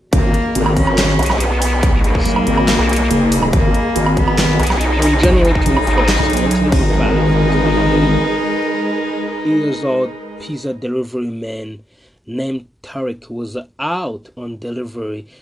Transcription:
0.13 0.32 G#1 loud
0.13 0.68 A#3 loud
0.13 6.68 G#4 medium
0.13 6.68 D#5 medium
0.13 3.50 A#5 medium
0.13 6.68 B5 medium
0.13 kick loud
0.13 closed hi-hat medium
0.34 closed hi-hat medium
0.55 1.17 G#1 loud
0.55 closed hi-hat medium
0.66 low woodblock medium
0.77 1.32 C#4 loud
0.77 kick medium
0.77 closed hi-hat medium
0.87 low woodblock medium
0.98 snare loud
0.98 clap medium
0.98 closed hi-hat medium
1.19 2.03 B1 medium
1.19 closed hi-hat medium
1.19 low woodblock medium
1.23 closed hi-hat medium
1.26 snare soft
1.26 closed hi-hat medium
1.26 low woodblock medium
1.40 1.96 B3 loud
1.40 closed hi-hat medium
1.62 open hi-hat loud
1.83 kick loud
1.83 closed hi-hat medium
2.04 2.24 G#1 loud
2.04 3.45 A#3 loud
2.04 closed hi-hat medium
2.15 kick medium
2.25 2.45 B1 loud
2.25 closed hi-hat medium
2.36 low woodblock medium
2.47 2.77 G#1 loud
2.47 closed hi-hat medium
2.57 low woodblock medium
2.68 snare loud
2.68 clap medium
2.68 closed hi-hat medium
2.79 3.09 B1 loud
2.79 low woodblock medium
2.89 closed hi-hat medium
2.93 closed hi-hat medium
2.96 closed hi-hat medium
3.11 3.51 F#1 loud
3.11 closed hi-hat medium
3.32 open hi-hat medium
3.43 low woodblock medium
3.53 3.73 G#1 loud
3.53 4.09 A#3 loud
3.53 6.69 G#5 medium
3.53 kick loud
3.53 closed hi-hat medium
3.74 closed hi-hat medium
3.96 4.58 G#1 loud
3.96 closed hi-hat medium
4.06 low woodblock medium
4.17 4.72 B3 loud
4.17 kick medium
4.17 closed hi-hat medium
4.28 low woodblock medium
4.38 snare loud
4.38 clap medium
4.38 closed hi-hat medium
4.60 5.43 B1 medium
4.60 closed hi-hat medium
4.60 low woodblock medium
4.63 closed hi-hat medium
4.67 snare soft
4.67 closed hi-hat medium
4.67 low woodblock medium
4.81 5.36 D#4 loud
4.81 closed hi-hat medium
5.02 open hi-hat medium
5.23 kick loud
5.23 closed hi-hat medium
5.45 5.64 G#1 medium
5.45 6.72 D#4 loud
5.45 closed hi-hat soft
5.55 kick medium
5.66 5.86 B1 loud
5.66 closed hi-hat medium
5.77 low woodblock medium
5.87 6.17 G#1 loud
5.87 closed hi-hat medium
5.98 low woodblock medium
6.08 snare loud
6.08 clap medium
6.08 closed hi-hat medium
6.19 6.72 B1 loud
6.19 low woodblock medium
6.30 closed hi-hat soft
6.33 closed hi-hat medium
6.37 closed hi-hat medium
6.51 closed hi-hat medium
6.72 8.17 G#1 loud
6.72 10.45 G#3 medium
6.72 10.45 D#4 loud
6.72 10.45 G#4 medium
6.72 10.45 A#4 medium
6.72 10.45 B4 medium
6.72 10.45 D#5 medium
6.72 kick loud
6.72 crash medium

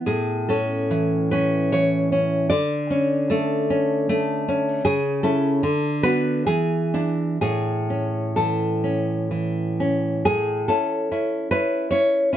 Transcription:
0.06 2.47 A2 soft
0.06 0.48 G#4 medium
0.49 1.31 C#4 soft
0.49 1.29 A4 soft
0.91 1.72 E3 soft
1.31 2.11 C#4 soft
1.31 1.72 B4 medium
1.72 2.51 E3 soft
1.72 2.48 C#5 medium
2.12 2.50 C#4 soft
2.50 4.81 D3 medium
2.50 3.27 D5 medium
2.90 3.69 C#4 soft
3.30 4.08 A3 soft
3.30 4.42 A4 medium
3.70 4.47 C#4 soft
4.09 4.85 A3 soft
4.48 4.86 C#4 soft
4.85 5.61 C#3 medium
4.85 5.22 G#4 medium
5.23 5.59 C#4 soft
5.23 5.60 E4 soft
5.23 6.01 A4 medium
5.63 6.45 D3 medium
6.03 6.43 B3 soft
6.03 6.43 F#4 soft
6.03 6.45 B4 medium
6.46 7.37 E3 soft
6.46 7.36 G#4 medium
6.94 7.37 D4 soft
6.94 7.37 E4 soft
7.41 10.22 A2 soft
7.41 8.32 G#4 medium
7.90 8.83 C#4 soft
8.36 9.30 E3 soft
8.36 9.27 A4 soft
8.84 9.79 C#4 soft
9.31 10.26 E3 soft
9.80 10.26 C#4 soft
10.25 10.68 A2 medium
10.25 10.67 G#4 medium
10.68 11.10 C#4 soft
10.68 11.10 E4 soft
10.68 11.47 A4 soft
11.11 11.50 C#4 soft
11.11 11.51 E4 soft
11.51 11.91 C#4 soft
11.51 11.91 E4 soft
11.51 11.90 B4 medium
11.91 12.31 C#4 soft
11.91 12.32 E4 soft
11.91 12.37 C#5 medium
12.33 12.37 C#4 soft
12.33 12.37 E4 soft

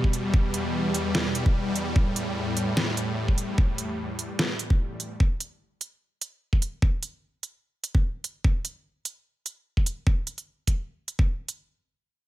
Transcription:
0.00 5.16 E2 medium
0.00 1.93 B2 medium
0.00 5.16 G3 medium
0.04 kick medium
0.13 closed hi-hat medium
0.34 kick loud
0.54 closed hi-hat medium
0.94 closed hi-hat medium
1.15 snare loud
1.35 closed hi-hat medium
1.46 kick loud
1.76 closed hi-hat medium
1.96 5.17 A2 medium
1.96 kick loud
2.16 closed hi-hat medium
2.57 closed hi-hat medium
2.77 snare loud
2.97 closed hi-hat medium
3.28 kick medium
3.38 closed hi-hat medium
3.58 kick loud
3.78 closed hi-hat medium
4.19 closed hi-hat medium
4.39 snare loud
4.59 closed hi-hat medium
4.70 kick loud
5.00 closed hi-hat medium
5.20 kick loud
5.40 closed hi-hat medium
5.81 closed hi-hat medium
6.21 closed hi-hat medium
6.53 kick medium
6.62 closed hi-hat medium
6.82 kick loud
7.03 closed hi-hat medium
7.43 closed hi-hat medium
7.84 closed hi-hat medium
7.95 kick medium
8.24 closed hi-hat medium
8.44 kick loud
8.65 closed hi-hat medium
9.05 closed hi-hat medium
9.46 closed hi-hat medium
9.77 kick medium
9.86 closed hi-hat medium
10.07 kick loud
10.27 closed hi-hat medium
10.38 closed hi-hat soft
10.67 kick medium
10.67 closed hi-hat medium
11.08 closed hi-hat medium
11.19 kick medium
11.48 closed hi-hat medium

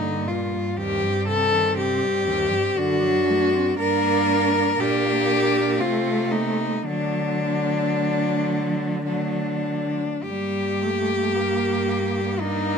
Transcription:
0.00 2.74 G2 medium
0.00 0.27 D3 medium
0.00 0.75 A#3 medium
0.00 0.29 D#4 medium
0.25 0.53 A#2 medium
0.25 0.79 F4 medium
0.51 0.78 G2 medium
0.77 1.04 D#2 medium
0.77 2.79 C4 medium
0.77 1.28 G4 loud
1.03 1.28 G2 medium
1.27 1.54 C3 medium
1.27 1.77 A4 loud
1.52 1.78 D#3 medium
1.77 2.03 C3 medium
1.77 2.79 G4 loud
2.02 2.28 G2 medium
2.26 2.51 D#2 medium
2.50 2.75 G2 medium
2.76 3.77 F#2 medium
2.76 3.03 D3 medium
2.76 3.77 D4 medium
2.76 3.79 F#4 loud
3.01 3.31 F#3 medium
3.29 3.55 A3 medium
3.53 3.77 C4 medium
3.77 4.76 G2 medium
3.77 4.75 A#3 medium
3.77 4.75 D4 medium
3.77 4.82 A#4 loud
4.79 5.81 A#2 medium
4.79 5.81 A#3 medium
4.79 5.81 D4 medium
4.79 5.82 G4 loud
5.80 6.85 C3 medium
5.80 6.87 A3 medium
5.80 6.33 C4 medium
5.80 6.33 F4 loud
6.31 6.88 A#3 medium
6.31 6.87 D#4 medium
6.86 9.98 D3 medium
6.86 9.03 F#3 medium
6.86 9.05 A3 medium
6.86 9.05 D4 loud
9.06 10.01 F#3 medium
9.06 10.01 A3 medium
9.06 10.25 D4 medium
10.23 12.77 G2 medium
10.23 10.83 G3 medium
10.23 12.42 A#3 medium
10.23 12.42 G4 loud
10.82 11.36 A3 medium
11.34 12.40 A#3 medium
12.40 12.77 A#3 medium
12.40 12.77 D4 medium
12.40 12.77 D#4 loud

